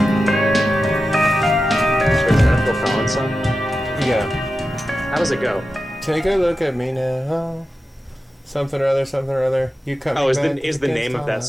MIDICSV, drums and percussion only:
0, 0, Header, 1, 2, 480
1, 0, Start_track
1, 0, Tempo, 576923
1, 1897, Time_signature, 4, 2, 24, 8
1, 9061, End_track
2, 0, Start_track
2, 0, Title_t, "Drums"
2, 219, Note_on_c, 9, 42, 45
2, 303, Note_off_c, 9, 42, 0
2, 457, Note_on_c, 9, 38, 85
2, 462, Note_on_c, 9, 42, 63
2, 540, Note_off_c, 9, 38, 0
2, 545, Note_off_c, 9, 42, 0
2, 695, Note_on_c, 9, 42, 49
2, 699, Note_on_c, 9, 36, 89
2, 779, Note_off_c, 9, 42, 0
2, 783, Note_off_c, 9, 36, 0
2, 941, Note_on_c, 9, 42, 77
2, 1024, Note_off_c, 9, 42, 0
2, 1179, Note_on_c, 9, 42, 44
2, 1181, Note_on_c, 9, 36, 76
2, 1262, Note_off_c, 9, 42, 0
2, 1264, Note_off_c, 9, 36, 0
2, 1421, Note_on_c, 9, 38, 114
2, 1426, Note_on_c, 9, 42, 62
2, 1504, Note_off_c, 9, 38, 0
2, 1509, Note_off_c, 9, 42, 0
2, 1664, Note_on_c, 9, 42, 49
2, 1747, Note_off_c, 9, 42, 0
2, 1901, Note_on_c, 9, 36, 96
2, 1901, Note_on_c, 9, 42, 70
2, 1984, Note_off_c, 9, 36, 0
2, 1984, Note_off_c, 9, 42, 0
2, 2144, Note_on_c, 9, 42, 42
2, 2227, Note_off_c, 9, 42, 0
2, 2381, Note_on_c, 9, 38, 98
2, 2386, Note_on_c, 9, 42, 61
2, 2465, Note_off_c, 9, 38, 0
2, 2469, Note_off_c, 9, 42, 0
2, 2617, Note_on_c, 9, 42, 45
2, 2620, Note_on_c, 9, 36, 83
2, 2700, Note_off_c, 9, 42, 0
2, 2704, Note_off_c, 9, 36, 0
2, 2864, Note_on_c, 9, 42, 71
2, 2948, Note_off_c, 9, 42, 0
2, 3099, Note_on_c, 9, 42, 42
2, 3102, Note_on_c, 9, 36, 77
2, 3182, Note_off_c, 9, 42, 0
2, 3185, Note_off_c, 9, 36, 0
2, 3341, Note_on_c, 9, 38, 106
2, 3346, Note_on_c, 9, 42, 60
2, 3424, Note_off_c, 9, 38, 0
2, 3429, Note_off_c, 9, 42, 0
2, 3582, Note_on_c, 9, 42, 45
2, 3665, Note_off_c, 9, 42, 0
2, 3817, Note_on_c, 9, 42, 77
2, 3820, Note_on_c, 9, 36, 99
2, 3900, Note_off_c, 9, 42, 0
2, 3903, Note_off_c, 9, 36, 0
2, 4058, Note_on_c, 9, 42, 47
2, 4141, Note_off_c, 9, 42, 0
2, 4296, Note_on_c, 9, 38, 82
2, 4301, Note_on_c, 9, 42, 68
2, 4379, Note_off_c, 9, 38, 0
2, 4384, Note_off_c, 9, 42, 0
2, 4535, Note_on_c, 9, 42, 42
2, 4539, Note_on_c, 9, 36, 79
2, 4618, Note_off_c, 9, 42, 0
2, 4622, Note_off_c, 9, 36, 0
2, 4778, Note_on_c, 9, 42, 63
2, 4861, Note_off_c, 9, 42, 0
2, 5015, Note_on_c, 9, 42, 40
2, 5020, Note_on_c, 9, 36, 66
2, 5098, Note_off_c, 9, 42, 0
2, 5103, Note_off_c, 9, 36, 0
2, 5255, Note_on_c, 9, 38, 96
2, 5261, Note_on_c, 9, 42, 53
2, 5339, Note_off_c, 9, 38, 0
2, 5344, Note_off_c, 9, 42, 0
2, 5500, Note_on_c, 9, 42, 46
2, 5583, Note_off_c, 9, 42, 0
2, 5739, Note_on_c, 9, 42, 68
2, 5740, Note_on_c, 9, 36, 101
2, 5823, Note_off_c, 9, 36, 0
2, 5823, Note_off_c, 9, 42, 0
2, 5979, Note_on_c, 9, 42, 42
2, 6062, Note_off_c, 9, 42, 0
2, 6223, Note_on_c, 9, 42, 59
2, 6306, Note_off_c, 9, 42, 0
2, 6455, Note_on_c, 9, 42, 45
2, 6459, Note_on_c, 9, 36, 74
2, 6539, Note_off_c, 9, 42, 0
2, 6542, Note_off_c, 9, 36, 0
2, 6699, Note_on_c, 9, 36, 69
2, 6699, Note_on_c, 9, 42, 68
2, 6782, Note_off_c, 9, 36, 0
2, 6782, Note_off_c, 9, 42, 0
2, 6937, Note_on_c, 9, 42, 42
2, 6940, Note_on_c, 9, 36, 70
2, 7021, Note_off_c, 9, 42, 0
2, 7024, Note_off_c, 9, 36, 0
2, 7184, Note_on_c, 9, 42, 58
2, 7267, Note_off_c, 9, 42, 0
2, 7420, Note_on_c, 9, 42, 45
2, 7421, Note_on_c, 9, 36, 72
2, 7503, Note_off_c, 9, 42, 0
2, 7504, Note_off_c, 9, 36, 0
2, 9061, End_track
0, 0, End_of_file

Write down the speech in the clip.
Yeah. Wait, is that a Phil Collins song? Yeah. How does it go? Take a look at me now. Something or other, something or other. You come. Oh, is the is the name of that odds.